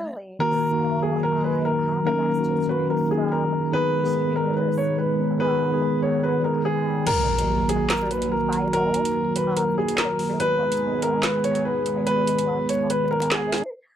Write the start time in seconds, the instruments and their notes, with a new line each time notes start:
0.39 tine electric piano D#3 A#3 F#4, analog synth pad F#3 A#3 D#4 A#4, grand piano A#4
0.71 tine electric piano D#3 A#3 F#4
1.02 grand piano G#4
1.23 grand piano A#4
1.44 grand piano B4
1.65 grand piano A#4
2.05 tine electric piano D#3 A#3 C#4, grand piano A#4
2.37 tine electric piano D#3 A#3 F#4
2.68 tine electric piano D#3 A#3 F#4, grand piano B4
2.90 grand piano A#4
3.09 tine electric piano D#3 A#3 G#4, grand piano G#4
3.32 grand piano A#4
3.72 tine electric piano D#3 B3 G#4, analog synth pad G#3 B3 B4, grand piano B4
4.04 tine electric piano D#3 B3 G#4
4.36 grand piano A#4
4.57 grand piano B4
4.78 grand piano C#5
4.98 grand piano B4
5.39 tine electric piano D#3 B3 G#4, grand piano B4
5.71 tine electric piano D#3 B3 G#4
6.01 tine electric piano D#3 B3 G#4, grand piano C#5
6.23 grand piano B4
6.42 tine electric piano D#3 B3 G#4, grand piano A#4
6.65 grand piano G#4
7.07 analog synth pad D#3 F#3 A#3 F#4, grand piano A#4, closed hi-hat, crash, impact
7.38 closed hi-hat
7.69 grand piano G#4, closed hi-hat
7.90 grand piano A#4, snare, clap, closed hi-hat
8.11 grand piano B4, closed hi-hat
8.22 closed hi-hat
8.32 grand piano A#4
8.53 closed hi-hat
8.73 grand piano A#4, closed hi-hat
8.94 closed hi-hat
9.05 closed hi-hat
9.36 grand piano B4, closed hi-hat
9.57 grand piano A#4, closed hi-hat
9.78 grand piano G#4
9.88 closed hi-hat
9.98 grand piano A#4, snare, clap
10.19 open hi-hat
10.40 analog synth pad D#3 G#3 B3 G#4, grand piano B4, closed hi-hat
10.72 closed hi-hat
11.02 grand piano A#4, closed hi-hat
11.23 grand piano B4, snare, clap, closed hi-hat
11.44 grand piano C#5, closed hi-hat
11.55 closed hi-hat
11.65 grand piano B4
11.86 closed hi-hat
12.07 grand piano B4, closed hi-hat
12.27 closed hi-hat
12.39 closed hi-hat
12.69 grand piano C#5, closed hi-hat
12.90 grand piano B4, closed hi-hat
13.11 grand piano A#4
13.22 closed hi-hat
13.31 grand piano G#4, snare, clap
13.52 snare, closed hi-hat, open hi-hat
13.58 closed hi-hat